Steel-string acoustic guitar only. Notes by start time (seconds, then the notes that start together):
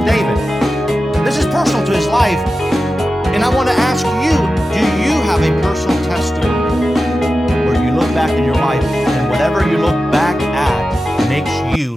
Already playing: B3
0.10 C#3 E3 G#3 C#4 D#4 G#4
0.36 G#3 C#4 D#4 G#4
0.62 G#3 C#4 D#4 G#4
0.88 G#3 C#4 D#4 G#4
1.14 C#3 E3 G#3 C#4 D#4 G#4
1.39 G#3 C#4 D#4 G#4
1.66 G#3 C#4 D#4 G#4
1.92 G#3 C#4 D#4 G#4
2.19 F#3 C#4 F#4 A#4
2.44 C#4 F#4 A#4
2.71 F#3 C#4 F#4 A#4
2.98 C#4 F#4 A#4
3.24 F#3 C#4 F#4 A#4
3.50 C#4 F#4 A#4
3.78 F#3 C#4 F#4 A#4
4.05 C#4 F#4 A#4
4.31 D#3 F#3 C#4 D#4 A#4
4.58 C#4 D#4 A#4
4.84 F#3 C#4 D#4 A#4
5.11 C#4 D#4 A#4
5.36 D#3 F#3 C#4 D#4 A#4
5.62 C#4 D#4 A#4
5.89 F#3 C#4 D#4 A#4
6.17 C#4 D#4 A#4
6.43 D#3 G#3 B3 D#4 G#4
6.69 B3 D#4 G#4
6.96 G#3 B3 D#4 G#4
7.22 B3 D#4 G#4
7.48 D#3 G#3 B3 D#4 G#4
7.74 B3 D#4 G#4
8.01 G#3 B3 D#4 G#4
8.27 B3 D#4 G#4
8.55 C#3 E3 G#3 C#4 D#4 G#4
8.81 G#3 C#4 D#4 G#4
9.06 G#3 C#4 D#4 G#4
9.33 G#3 C#4 D#4 G#4
9.60 C#3 E3 G#3 C#4 D#4 G#4
9.87 G#3 C#4 D#4 G#4
10.13 G#3 C#4 D#4 G#4
10.39 G#3 C#4 D#4 G#4
10.67 F#3 C#4 F#4 A#4
10.92 C#4 F#4 A#4
11.18 F#3 C#4 F#4 A#4
11.45 C#4 F#4 A#4
11.72 C#3 G#3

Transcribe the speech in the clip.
David. This is personal to his life. And I want to ask you do you have a personal testimony where you look back in your life and whatever you look back at makes you